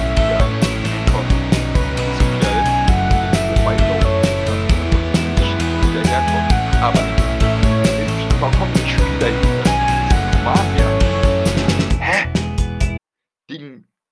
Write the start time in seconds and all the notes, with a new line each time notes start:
Already playing: B1 A2 A3 C#4 E4 E5
0.17 A1 A2 E3 A3 C#4 E4 E5, kick, ride
0.39 A2 A3 B3 C#4 E4 C#5, kick, ride, tambourine
0.51 C#4
0.62 A1 E3 A3 C#4 E4, snare, ride, tambourine
0.84 A1 A3 C#4 E4, ride, tambourine
1.07 B1 B2 D#3 F#3 C#4 D#4, kick, ride, tambourine
1.30 B1 F#3 C#4 D#4, kick, ride, tambourine
1.52 B1 D#4, snare, ride, tambourine
1.74 C#2 C#4 D#4 B4, kick, ride, tambourine
1.78 F#3
1.97 B1 B2 D#3 F#3 C#4 D#4 B4, ride, tambourine
2.20 B2 F#3 C#4 D#4, kick, ride, tambourine
2.41 B1 D#3 F#3 C#4 D#4 G#5, snare, ride, tambourine
2.64 B1 F#3 C#4 D#4, ride, tambourine
2.87 F#1 F#2 C#3 E3 A3 E4 F#5, kick, ride, tambourine
3.11 F#1 E3 A3 E4, kick, ride, tambourine
3.33 F#1 E4 E5, snare, ride, tambourine
3.56 G#1 E3 A3 E4, kick, ride, tambourine
3.78 F#1 F#2 C#3 E3 A3 E4 E5, kick, ride
4.01 F#2 E3 A3 E4 C#5, kick, ride, tambourine
4.23 F#1 C#3 E3 A3 E4, snare, ride, tambourine
4.46 F#1 E3 A3 E4, ride, tambourine
4.69 E2 E3 G#3 B3 E4, kick, ride, tambourine
4.92 E2 G#3 B3 E4, kick, ride
5.14 E2 E4, snare, ride, tambourine
5.37 F#2 G#3 B3 E4 B4, kick, ride, tambourine
5.59 E2 E3 G#3 B3 E4 B4, ride, tambourine
5.82 E3 G#3 B3 E4, kick, ride, tambourine
6.04 E2 E3 G#3 B3 E4 G#5, snare, ride, tambourine
6.27 E2 G#3, ride, tambourine
6.50 A1 A2 E3 A3 C#4 E4 F#5, kick, ride, tambourine
6.73 A1 A3 C#4 E4, kick, ride, tambourine
6.94 A1 E4 E5, snare, ride, tambourine
7.18 B1 A3 C#4 E4, kick, ride, tambourine
7.40 A1 A2 E3 A3 C#4 E4 E5, kick, ride, tambourine
7.63 A2 A3 C#4 E4 C#5, kick, ride, tambourine
7.84 A1 E3 A3 C#4 E4, snare, ride, tambourine
8.07 A1 A3, ride, tambourine
8.30 B1 B2 D#3 F#3 C#4 D#4, kick, ride, tambourine
8.53 B1 F#3 C#4 D#4, kick, ride, tambourine
8.75 B1 D#4, snare, ride, tambourine
8.98 C#2 F#3 C#4 D#4 B4, kick, ride, tambourine
9.21 B1 B2 D#3 F#3 C#4 D#4 B4, ride, tambourine
9.43 B2 F#3 C#4 D#4, kick, ride, tambourine
9.65 B1 D#3 F#3 C#4 D#4 G#5, snare, ride, tambourine
9.88 B1 F#3, ride, tambourine
10.10 F#1 F#2 C#3 E3 A3 C#4 F#5, kick, ride, tambourine
10.33 F#1 E3 A3 C#4, kick, ride, tambourine
10.55 F#1 C#4, snare, ride, tambourine
10.78 G#1 A3 C#5, kick, ride, tambourine
11.00 F#1 F#2 C#3 E3 A3 C#4 C#5, kick, ride
11.23 F#2 E3 A3 C#4, kick, ride, tambourine
11.45 F#1 C#3 E3 A3 C#4, snare, tambourine
11.57 snare
11.68 F#1 E3 A3 C#4, snare, tambourine
11.79 snare
11.90 E1 E3, kick, closed hi-hat
12.13 B3, closed hi-hat
12.25 E1
12.35 E1 G#3, snare, closed hi-hat
12.58 E1 B3, kick, closed hi-hat
12.80 E1 E4, kick, closed hi-hat